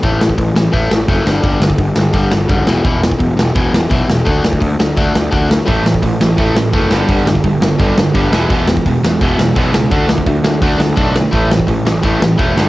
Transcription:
<<
  \new Staff \with { instrumentName = "Distorted electric guitar" } { \clef bass \time 4/4 \key e \mixolydian \tempo 4 = 170 r1 | r1 | r1 | r1 |
<a, e a>8 <a, e>8 <a, e>8 <a, e>8 <a, e a>8 <a, e>8 <a, e a>8 <g, d g>8 | <g, d g>8 <g, d>8 <g, d>8 <g, d>8 <g, d g>8 <g, d>8 <g, d g>8 <e gis b>8 | <e gis b>8 <e gis>8 <e gis>8 <e gis>8 <e gis b>8 <e gis>8 <e gis b>8 <e gis>8 | <d a d'>8 <d a>8 <d a>8 <d a>8 <d a d'>8 <d a>8 <d a d'>8 <d a>8 |
<a, e a>8 <a, e>8 <a, e>8 <a, e>8 <a, e a>8 <a, e>8 <a, e a>8 <g, d g>8 | }
  \new Staff \with { instrumentName = "Overdriven electric guitar" } { \clef bass \time 4/4 \key e \mixolydian <a, e a>8 <a, e>8 <a, e>8 <a, e>8 <a, e a>8 <a, e>8 <a, e a>8 <g, d g>8 | <g, d g>8 <g, d>8 <g, d>8 <g, d>8 <g, d g>8 <g, d>8 <g, d g>8 <e, b, e>8 | <e, b, e>8 <e, b,>8 <e, b,>8 <e, b,>8 <e, b, e>8 <e, b,>8 <e, b, e>8 <e, b,>8 | <d a d'>8 <d a>8 <d a>8 <d a>8 <d a d'>8 <d a>8 <d a d'>8 <d a>8 |
<a, e a>8 <a, e>8 <a, e>8 <a, e>8 <a, e a>8 <a, e>8 <a, e a>8 <g, d g>8 | <g, d g>8 <g, d>8 <g, d>8 <g, d>8 <g, d g>8 <g, d>8 <g, d g>8 <e, b, e>8 | <e, b, e>8 <e, b,>8 <e, b,>8 <e, b,>8 <e, b, e>8 <e, b,>8 <e, b, e>8 <e, b,>8 | <d a d'>8 <d a>8 <d a>8 <d a>8 <d a d'>8 <d a>8 <d a d'>8 <d a>8 |
<a, e a>8 <a, e>8 <a, e>8 <a, e>8 <a, e a>8 <a, e>8 <a, e a>8 <g, d g>8 | }
  \new Staff \with { instrumentName = "Picked electric bass" } { \clef bass \time 4/4 \key e \mixolydian a,,4 a,,8 a,,8 a,,8 a,,8 fis,,8 g,,8 | g,,8 g,,8 g,,8 g,,8 g,,8 g,,8 fis,,8 e,,8 | e,,4 e,,8 e,,8 e,,8 e,,8 b,,8 e,,8 | d,8 d,8 d,8 d,8 d,8 d,8 d,4 |
a,,4 a,,8 a,,8 a,,8 a,,8 fis,,8 g,,8 | g,,8 g,,8 g,,8 g,,8 g,,8 g,,8 g,,8 e,,8 | e,,4 e,,8 e,,8 e,,8 e,,8 b,,8 cis,8 | d,8 d,8 d,8 d,8 d,8 d,8 b,,4 |
a,,4 a,,8 a,,8 a,,8 a,,8 e,,8 g,,8 | }
  \new DrumStaff \with { instrumentName = "Drums" } \drummode { \time 4/4 <hho bd>8 sn16 bd16 <hho bd>8 sn8 <hho bd>8 sn8 <hho bd>8 sn8 | <hho bd>8 sn16 bd16 <hho bd>8 sn8 <hho bd>8 sn8 <hho bd>8 sn8 | <hho bd>8 sn16 bd16 <hho bd>8 sn8 <hho bd>8 sn8 <hho bd>8 sn8 | <hho bd>8 sn16 bd16 <hho bd>8 sn8 <hho bd>8 sn8 <hho bd>8 sn8 |
<hho bd>8 sn16 bd16 <hho bd>8 sn8 <hho bd>8 sn8 <hho bd>8 sn8 | <hho bd>8 sn16 bd16 <hho bd>8 sn8 <hho bd>8 sn8 <hho bd>8 sn8 | <hho bd>8 sn16 bd16 <hho bd>8 sn8 <hho bd>8 sn8 <hho bd>8 sn8 | <hho bd>8 sn16 bd16 <hho bd>8 sn8 <hho bd>8 sn8 <hho bd>8 sn8 |
<hho bd>8 sn16 bd16 <hho bd>8 sn8 <hho bd>8 sn8 <hho bd>8 sn8 | }
>>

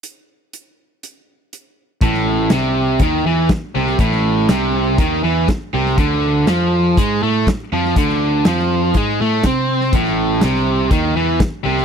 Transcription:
<<
  \new Staff \with { instrumentName = "Overdriven electric guitar" } { \clef bass \time 4/4 \key d \lydian \tempo 4 = 121 r1 | a,4 c4 dis8 e8 r8 c8 | a,4 c4 dis8 e8 r8 c8 | d4 f4 gis8 a8 r8 f8 |
d4 f4 gis8 a8 c'4 | a,4 c4 dis8 e8 r8 c8 | }
  \new Staff \with { instrumentName = "Overdriven electric guitar" } { \clef bass \time 4/4 \key d \lydian r1 | a,4 c4 dis8 e8 r8 c8 | a,4 c4 dis8 e8 r8 c8 | d4 f4 gis8 a8 r8 f8 |
d4 f4 gis8 a8 c'4 | a,4 c4 dis8 e8 r8 c8 | }
  \new Staff \with { instrumentName = "Picked electric bass" } { \clef bass \time 4/4 \key d \lydian r1 | a,,4 c,4 dis,8 e,8 r8 c,8 | a,,4 c,4 dis,8 e,8 r8 c,8 | d,4 f,4 gis,8 a,8 r8 f,8 |
d,4 f,4 gis,8 a,8 c4 | a,,4 c,4 dis,8 e,8 r8 c,8 | }
  \new DrumStaff \with { instrumentName = "Drums" } \drummode { \time 4/4 hh4 hh4 hh4 hh4 | <hh bd>16 sn8. <hh sn>4 <hh bd>4 <hh bd sn>8. sn16 | <hh bd>16 sn8. <hh sn>4 <hh bd>4 <hh bd sn>8. sn16 | <hh bd>4 <hh sn>4 <hh bd>4 <hh bd sn>8. sn16 |
<hh bd>16 sn8. <hh sn>16 sn8. <hh bd>4 <hh bd sn>8. sn16 | <hh bd>16 sn8. <hh sn>16 sn8. <hh bd>4 <hh bd sn>8. sn16 | }
>>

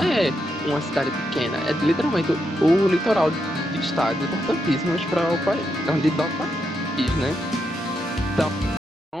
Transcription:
<<
  \new Staff \with { instrumentName = "Clean electric guitar" } { \time 4/4 \key ees \lydian \tempo 4 = 136 << { <f' g'>4 bes'4 f'8 g'4 d'16 f'16 | f'4 bes'4 f'8 g'4 f'8 | f'4 gis'4 f'8 gis'4 f'8 | f'4 gis'4 f'8 gis'4 f'8 |
f'4 g'4 f'8 g'4 f'8 | } \\ { g,4. g4. g,4 | g,4. g4. g,4 | g,4. a4. g,4 | g,4. a4. g,4 |
g,4. bes4. g,4 | } >> }
  \new Staff \with { instrumentName = "Koto" } { \time 4/4 \key ees \lydian c'8 d'16 c'16 f'16 ees'16 g'16 d'16 ees'16 c'16 d'8 g'16 f'16 a'16 g'16 | c'16 d'16 f'16 d'16 ees'16 d'8 g'16 ees'16 f'16 g'16 d'16 c'16 bes16 ees'16 d'16 | cis'8 ees'16 cis'16 f'16 ees'16 gis'16 ees'16 f'16 cis'16 ees'8 gis'16 f'16 a'16 gis'16 | cis'16 ees'16 f'16 cis'16 ees'16 cis'8 f'16 cis'16 f'16 gis'16 f'16 ees'16 cis'16 f'16 ees'16 |
c'8 d'16 c'16 f'16 d'16 f'16 c'16 d'16 c'16 d'8 g'16 f'16 a'16 g'16 | }
  \new Staff \with { instrumentName = "Overdriven electric guitar" } { \time 4/4 \key ees \lydian <g, ees g bes ees'>8 <g bes ees'>8 <g, ees g bes ees'>8 <g bes ees'>8 <ees g bes ees'>8 <g, ees g bes ees'>8 <ees g bes ees'>8 <g bes ees'>8 | <g, ees g bes ees'>8 <g bes ees'>8 <g, ees g bes ees'>8 <g bes ees'>8 <ees g bes ees'>8 <g, ees g bes ees'>8 <ees g bes ees'>8 <g bes ees'>8 | <f, c ees a ees'>8 <ees a ees'>8 <f, c ees a ees'>8 <ees a ees'>8 <c ees a ees'>8 <f, c ees a ees'>8 <c ees a ees'>8 <ees a ees'>8 | <f, c ees a ees'>8 <ees a ees'>8 <f, c ees a ees'>8 <ees a ees'>8 <c ees a ees'>8 <f, c ees a ees'>8 <c ees a ees'>8 <ees a ees'>8 |
<bes, f bes d'>8 <f bes d'>8 <bes, f bes d'>8 <f bes d'>8 <bes, f bes d'>8 <bes, f bes d'>8 <bes, f bes d'>8 <f bes d'>8 | }
  \new Staff \with { instrumentName = "Picked electric bass" } { \clef bass \time 4/4 \key ees \lydian r1 | r1 | r1 | r1 |
g,8 r2 g,8. g,8. | }
  \new DrumStaff \with { instrumentName = "Drums" } \drummode { \time 4/4 r4 r4 r4 r4 | r4 r4 r4 r4 | r4 r4 r4 r4 | r4 r4 r4 r4 |
<cymc bd>16 sn16 hho8 <hho sn>8 hho8 hho8 bd8 <hho sn>8 <hho bd>8 | }
>>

